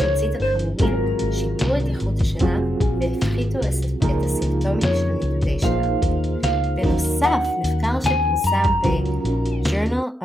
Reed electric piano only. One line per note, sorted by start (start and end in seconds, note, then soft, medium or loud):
0.00 0.64 C#4 medium
0.00 0.65 D#4 medium
0.00 0.65 G#4 medium
0.00 0.65 A#4 medium
0.80 2.26 C4 medium
0.80 2.26 F4 medium
0.80 2.26 F#4 medium
0.80 2.27 A#4 medium
2.41 3.87 C4 medium
2.41 3.88 F4 medium
2.41 3.88 F#4 medium
2.41 3.88 G#4 medium
4.02 5.48 D#4 medium
4.02 5.48 F4 medium
4.02 5.49 G#4 medium
4.02 5.49 A#4 loud
5.62 6.83 D#4 medium
5.62 6.84 F4 medium
5.62 6.84 G#4 medium
5.62 6.85 C5 medium
6.83 8.29 C#4 medium
6.83 8.30 D#4 medium
6.83 8.30 F#4 medium
6.83 8.31 A#4 medium
8.83 10.03 C#4 medium
8.83 10.03 F4 medium
8.83 10.03 F#4 medium
8.83 10.03 A#4 medium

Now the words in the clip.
תמצית הקמומיל שיפרו את איכות השינה והפחיתו את הסימפטומים של נדודי שינה. בנוסף, מחקר שפורסם ב-Journal